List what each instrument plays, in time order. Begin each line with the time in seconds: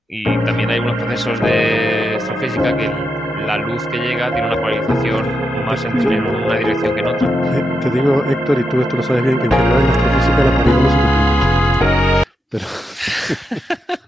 0.25 grand piano A#1 A#2 C#4 G#4 A#4 C5, tonewheel organ G#3 C#4 A#4 C5
1.40 grand piano G#1 G#2 D#4 F#4 G#4 B4, tonewheel organ F#3 D#4 G#4
1.50 grand piano C5
2.56 grand piano C#2 C#3 C#4 D#4 F4 C5, tonewheel organ D#3 C#4 F4
4.32 grand piano C#5 F5
4.51 grand piano A#4 C#5
4.70 grand piano G#4 C5
4.88 grand piano C2 C3 C4 E4 G#4 A#4, tonewheel organ E3 A#3 G#4 C5
6.06 grand piano E4 G#4
6.25 grand piano F#4 A#4
6.45 grand piano G#4 C5
6.64 grand piano E4 G#4
6.83 grand piano G#4 C5
7.03 grand piano C5 D#5
7.21 grand piano F1 F2 C4 D#4 F4 A4, tonewheel organ D#3 A3 F4
9.51 fingered electric bass A#1, grand piano A#2 C#4 F4 G#4 A#4 C5, tonewheel organ C#4 G#4 C5 A#5
9.91 horn section G#3 C#4 F4
10.66 fingered electric bass C#2, grand piano C#3 B3 C#4 E4 G#4 B4, horn section B3 F4 G#4, tonewheel organ F5 B5
10.73 grand piano F4
11.42 fingered electric bass F1
11.80 fingered electric bass F#1, grand piano C#4 D#4 F#4 G#4 A#4, horn section C#4 D#4 A#4, tonewheel organ D#5 F#5 A#5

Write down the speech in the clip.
Y también hay unos procesos de astrofísica que el- la luz que llega tiene una polarización más en, Yo- en una dirección que en otra. Eh, te digo, Héctor, y tú esto lo sabes bien, que en general en astrofísica la paridad no se cumple mucho. Pero